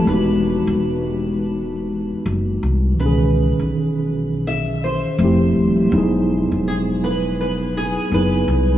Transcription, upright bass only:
X:1
M:4/4
L:1/16
Q:"Swing 16ths" 1/4=82
K:E
V:1 name="Upright bass" clef=bass
E,,,3 E,,,8 z F,,,2 ^B,,,2 | C,,3 B,,,8 z =F,,,2 D,,,2 | E,,,3 E,,,8 z F,,,2 ^B,,,2 |]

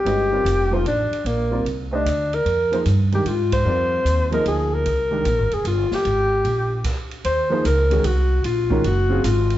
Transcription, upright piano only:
X:1
M:3/4
L:1/8
Q:"Swing" 1/4=150
K:Fdor
V:1 name="Upright piano"
[A,^C^F=Be] [G,=C=F_Bd]2 [F,B,E=Ac] z2 | z [G,CFBd] z [=A,DGce] z2 | z [F,B,EAc] z [E,A,DGB] z2 | [G,CFBd]3 [F,B,EAe]3 |
z [E,A,DGB] z4 | z6 | [K:Ebdor] z [F,B,EAc] z [E,A,DGA] z2 | z [E,A,DGB] z [D,G,CFA] z2 |]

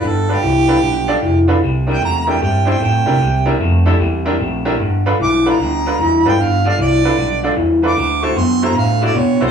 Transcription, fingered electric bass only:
X:1
M:4/4
L:1/8
Q:"Swing" 1/4=151
K:Gmix
V:1 name="Fingered electric bass" clef=bass
G,,,2 C,,2 B,,,2 F,,,2 | C,,2 E,,2 G,,2 A,, C, | C,,2 F,,2 E,,2 _B,,,2 | G,,,2 B,,,2 D,,2 E,, G,, |
G,,,2 C,,2 B,,,2 E,,2 | D,,2 ^F,,2 A,,2 B,, B,,, |]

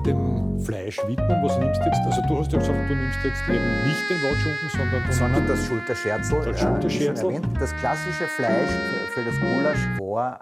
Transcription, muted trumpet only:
X:1
M:4/4
L:1/8
Q:"Swing 16ths" 1/4=96
K:F#
V:1 name="Muted trumpet"
z8 | C3 G4 F | =F2 F3 z3 | D3 A2 A2 G |]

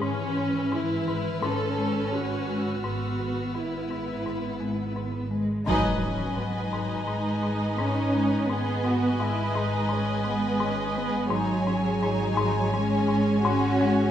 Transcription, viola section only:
X:1
M:4/4
L:1/8
Q:1/4=85
K:G#m
V:1 name="Viola section"
C2 E2 =A2 F2 | F2 E4 z2 | [Bd]8 | [Bd]8 |
[Gc]8 |]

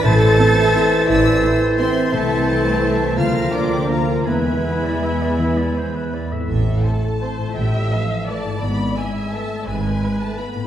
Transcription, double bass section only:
X:1
M:3/4
L:1/8
Q:1/4=167
K:Am
V:1 name="Double bass section" clef=bass
A,,,2 z4 | A,,,2 z4 | C,,6 | D,,6 |
E,,6- | E,,4- E,, z | A,,,2 z4 | A,,,2 z4 |
^G,,,2 z4 | ^G,,,2 z4 |]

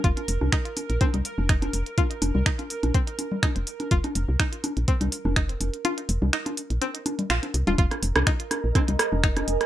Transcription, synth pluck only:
X:1
M:4/4
L:1/16
Q:"Swing 16ths" 1/4=124
K:Fm
V:1 name="Synth pluck"
F z3 E z3 C z3 E z3 | F z3 E z3 C z3 E z3 | F z3 E z3 C z3 E z3 | F z3 E z3 C z3 F z2 F |
F z3 E z3 C z3 E z3 |]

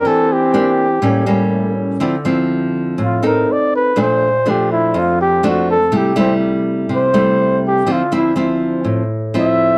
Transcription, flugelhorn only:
X:1
M:4/4
L:1/8
Q:1/4=123
K:Dm
V:1 name="Flugelhorn"
A G6 z | z4 F B d =B | c2 G E F G ^F A | G C z2 c3 G |
F E z4 e2 |]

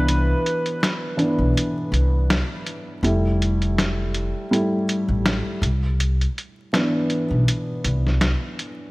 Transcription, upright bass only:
X:1
M:4/4
L:1/16
Q:"Swing 16ths" 1/4=81
K:C
V:1 name="Upright bass" clef=bass
C,,2 z4 z B,,, z2 C,,3 z3 | F,,,6- F,,, z4 A,,,2 z C,,2- | C,,2 z4 z B,,, z2 C,,3 z3 |]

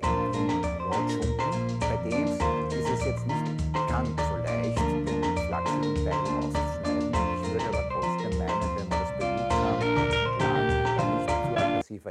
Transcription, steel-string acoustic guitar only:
X:1
M:4/4
L:1/8
Q:"Swing 16ths" 1/4=101
K:Bb
V:1 name="Steel-string acoustic guitar"
[F,B,DF] [B,DF] z [B,DF] z [B,F] z [B,DF] | [E,B,F] [B,EF] z [B,EF] z [B,EF] z [B,EF] | [F,B,DF] [B,DF] z [B,DF] z [B,DF] z [B,DF] | [A,CF] [CF] z [CF] z [CF] z [CF] |
[F,B,DF] [B,DF] z [B,DF] z [B,DF] z [B,DF] |]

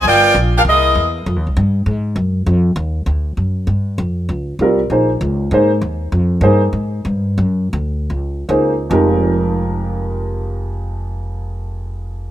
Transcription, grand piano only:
X:1
M:4/4
L:1/8
Q:"Swing" 1/4=197
K:Fm
V:1 name="Grand piano"
z8 | z8 | z8 | z6 [G,CFB] z |
[B,EAc] z3 [B,EAc] z3 | z2 [B,EAc] z4 z | z6 [B,EAc] z | [F,,F,A,EGB]8- |
[F,,F,A,EGB]8 |]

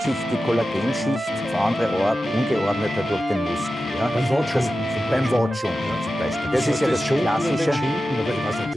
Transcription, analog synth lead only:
X:1
M:4/4
L:1/16
Q:1/4=110
K:Am
V:1 name="Analog synth lead"
e2 d2 c2 d2 e2 c2 e2 c2 | d2 e e3 f2 d2 e2 d2 f2- | f2 e4 d2 c4 d2 f2 | e4 d2 e2 A4 d2 f2 |]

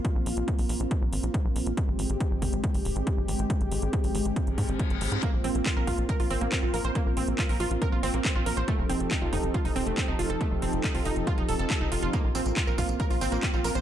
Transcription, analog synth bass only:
X:1
M:4/4
L:1/16
Q:1/4=139
K:Fm
V:1 name="Analog synth bass" clef=bass
z B,,, B,,, B,,, z B,,, B,,, B,,, z B,,, A,,, B,,, z B,,, B,,, B,,, | z A,,, A,,, A,,, z A,,, A,,, A,,, z A,,, E,,, A,,, z A,,, A,,, A,,, | z A,,, A,,, A,,, z A,,, A,,, A,,, z A,,, A,, A,,, z A,,, A,,, A,, | z B,,, B,,, B,,, z B,,, B,,, B,,, z B,,, A,,, B,,, z B,,, B,,, B,,, |
z B,,, B,,, B,,, z B,,, B,,, B,,, z B,,, A,,, B,,, z B,,, B,,, B,,, | z F,,, F,,, F,,, z F,,, F,,, F,,, z F,,, E,,, F,,, z F,,, F,,, F,,, | z F,,, F,,, F,,, z F,,, F,,, F,,, z F,,, E,,, F,,, z F,,, F,,, F,,, | z B,,, B,,, B,,, z B,,, B,,, B,,, z B,,, A,,, B,,, z B,,, B,,, B,,, |]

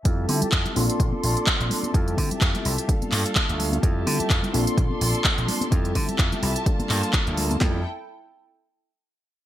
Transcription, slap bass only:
X:1
M:4/4
L:1/16
Q:"Swing 16ths" 1/4=127
K:F
V:1 name="Slap bass" clef=bass
F,,2 D, z F,, z B,,, z B,,, z B,,, z2 B,,, z2 | F,,2 D, z F,, z C,, z3 G,, z2 D,,3 | F,,2 D, z F,, z B,,, z B,,, z B,,, z2 B,,, z2 | F,,2 D, z F,, z C,, z3 G,, z2 D,,3 |
F,,2 z12 z2 |]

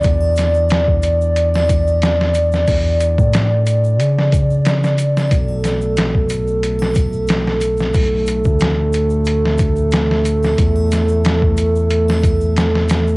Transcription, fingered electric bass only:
X:1
M:4/4
L:1/16
Q:"Swing 16ths" 1/4=91
K:Edor
V:1 name="Fingered electric bass" clef=bass
E,,16 | E,,3 A,,4- A,, C,8 | B,,,16 | B,,,3 D,,12- D,, |
E,,16 |]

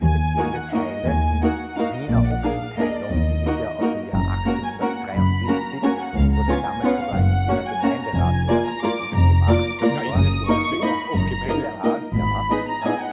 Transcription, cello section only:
X:1
M:3/4
L:1/8
Q:1/4=177
K:Ebm
V:1 name="Cello section" clef=bass
E,,2 z4 | E,,2 z4 | B,,2 z4 | E,,2 z4 |
G,,2 z4 | G,,2 z4 | D,,2 z4 | G,,2 z4 |
F,,2 z4 | F,,2 z4 | G,,2 z4 | G,,2 z4 |
A,,2 z4 |]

